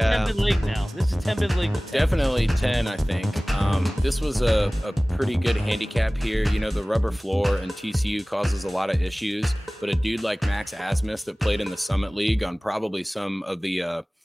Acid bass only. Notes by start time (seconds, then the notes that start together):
0.01 F2
0.38 G#2
0.51 F2
0.63 G#2
1.00 D#2
1.13 F2
1.25 G#2
1.37 D#2
1.62 G#2
1.75 F1
1.99 F2
2.37 G#2
2.49 F2
2.61 G#2
2.99 D#2
3.11 F2
3.23 G#2
3.36 D#2
3.61 G#2
3.73 F1
3.98 F2
4.35 G#2
4.47 F2
4.60 G#2
4.97 D#2
5.09 F2
5.22 G#2
5.34 D#2
5.59 G#2
5.71 F1